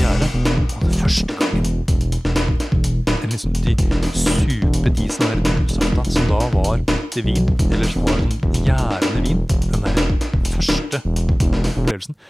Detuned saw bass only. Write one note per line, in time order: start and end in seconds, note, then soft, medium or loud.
0.00 0.26 E1 loud
0.34 0.62 E1 loud
0.82 1.10 E1 loud
1.17 1.24 D1 medium
1.53 1.81 E1 loud
1.88 2.17 E1 loud
2.24 2.53 E1 loud
2.72 3.00 E1 loud
3.07 3.15 D1 medium
3.44 3.72 E1 loud
3.79 4.07 E1 loud
4.15 4.43 E1 loud
4.62 4.91 E1 loud
4.98 5.05 D1 medium
5.34 5.62 E1 loud
5.69 5.98 E1 loud
6.05 6.33 E1 medium
6.53 6.81 E1 loud
6.88 6.96 D1 medium
7.24 7.53 B1 medium
7.59 7.88 E1 medium
7.96 8.24 E1 loud
8.43 8.72 E1 medium
8.78 8.86 D1 medium
9.15 9.43 E1 medium
9.49 9.79 E1 loud
9.86 10.14 E1 loud
10.34 10.62 E1 loud
10.69 10.77 D1 medium
11.05 11.33 E1 loud
11.40 11.69 E1 loud
11.76 11.91 E1 medium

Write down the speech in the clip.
gjære. Og det første gangen liksom, de supet i seg den der druesafta som da var blitt til vin, eller som var sånn gjærende vin. Den derre første opplevelsen.